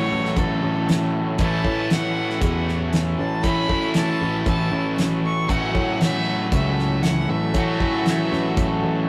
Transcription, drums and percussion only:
0.25 snare
0.36 kick, closed hi-hat
0.89 snare, closed hi-hat
1.38 kick, closed hi-hat
1.65 kick
1.90 snare, closed hi-hat
2.30 snare
2.42 kick, closed hi-hat
2.69 snare
2.93 snare, closed hi-hat
3.44 kick, closed hi-hat
3.69 kick
3.94 snare, closed hi-hat
4.46 kick, closed hi-hat
4.98 snare, closed hi-hat
5.49 kick, closed hi-hat
5.75 kick
6.01 snare, closed hi-hat
6.52 kick, closed hi-hat
6.79 snare
7.03 snare, closed hi-hat
7.54 kick, closed hi-hat
7.80 kick
8.06 snare, closed hi-hat
8.33 snare
8.57 kick, closed hi-hat

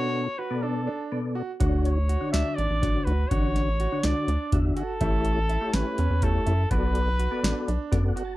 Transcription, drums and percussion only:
1.60 kick, closed hi-hat
1.85 closed hi-hat
2.09 closed hi-hat
2.34 snare, closed hi-hat
2.58 closed hi-hat
2.83 kick, snare, closed hi-hat
3.07 closed hi-hat
3.31 kick, closed hi-hat
3.56 snare, closed hi-hat
3.80 closed hi-hat
4.03 snare, closed hi-hat
4.28 closed hi-hat
4.52 kick, closed hi-hat
4.77 closed hi-hat
5.01 kick, closed hi-hat
5.25 closed hi-hat
5.50 closed hi-hat
5.74 snare, closed hi-hat
5.98 closed hi-hat
6.22 kick, closed hi-hat
6.47 closed hi-hat
6.71 kick, closed hi-hat
6.95 closed hi-hat
7.20 closed hi-hat
7.44 snare, closed hi-hat
7.68 closed hi-hat
7.92 kick, snare, closed hi-hat
8.17 closed hi-hat

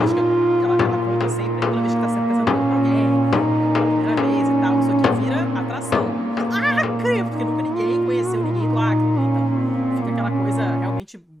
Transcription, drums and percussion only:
0.79 frame drum
1.21 frame drum
1.62 frame drum
2.47 frame drum
3.33 frame drum
3.75 frame drum
4.17 frame drum
5.04 frame drum
5.92 frame drum
6.37 frame drum
6.83 frame drum

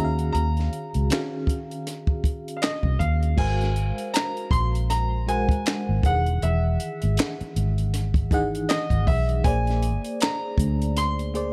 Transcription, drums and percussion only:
0.19 closed hi-hat
0.35 closed hi-hat
0.57 snare, closed hi-hat
0.73 closed hi-hat
0.94 closed hi-hat
1.10 snare, clap, closed hi-hat
1.47 kick, closed hi-hat
1.71 closed hi-hat
1.87 snare, closed hi-hat
2.07 kick
2.24 kick, closed hi-hat
2.48 closed hi-hat
2.62 snare, clap, closed hi-hat
2.83 kick
3.00 kick, closed hi-hat
3.23 closed hi-hat
3.38 kick, crash
3.61 snare, closed hi-hat
3.76 closed hi-hat
3.98 closed hi-hat
4.14 snare, clap, closed hi-hat
4.37 closed hi-hat
4.51 kick, closed hi-hat
4.75 closed hi-hat
4.90 snare, closed hi-hat
5.29 closed hi-hat
5.49 kick, closed hi-hat
5.66 snare, clap, closed hi-hat
6.03 kick, closed hi-hat
6.26 closed hi-hat
6.42 closed hi-hat
6.80 closed hi-hat
7.02 closed hi-hat
7.17 snare, clap, closed hi-hat
7.41 closed hi-hat
7.56 closed hi-hat
7.78 closed hi-hat
7.94 snare, closed hi-hat
8.14 kick, closed hi-hat
8.31 kick, closed hi-hat
8.55 closed hi-hat
8.69 snare, clap, closed hi-hat
8.90 kick, closed hi-hat
9.07 kick, open hi-hat
9.29 closed hi-hat
9.44 kick, closed hi-hat
9.67 snare, closed hi-hat
9.82 closed hi-hat
10.05 closed hi-hat
10.20 snare, clap, closed hi-hat
10.58 kick, closed hi-hat
10.82 closed hi-hat
10.97 snare, closed hi-hat
11.19 closed hi-hat
11.35 closed hi-hat

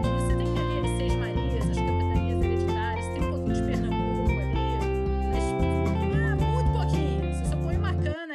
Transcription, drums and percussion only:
0.03 kick, shaker
0.18 shaker
0.29 kick, shaker
0.45 shaker
0.56 cross-stick, shaker
0.70 shaker
0.98 shaker
1.09 kick, shaker
1.24 shaker
1.35 kick
1.49 cross-stick, shaker
1.61 cross-stick, shaker
1.75 shaker
1.87 shaker
2.02 shaker
2.15 kick, shaker
2.29 shaker
2.41 kick, shaker
2.57 shaker
2.68 cross-stick, shaker
2.82 shaker
3.10 shaker
3.21 kick, shaker
3.37 shaker
3.48 shaker
3.62 cross-stick, shaker
3.74 cross-stick, shaker
3.88 shaker
4.15 shaker
4.27 kick, shaker
4.42 shaker
4.53 kick
4.69 shaker
4.80 cross-stick, shaker
4.94 shaker
5.22 shaker
5.33 kick, shaker
5.48 shaker
5.59 kick, shaker
5.74 shaker
5.86 cross-stick, shaker
6.00 shaker
6.27 shaker
6.39 kick, shaker
6.54 shaker
6.66 kick
6.81 shaker
6.93 cross-stick, shaker
7.07 shaker
7.34 shaker
7.46 kick, shaker
7.61 shaker
7.71 kick, shaker
7.87 shaker

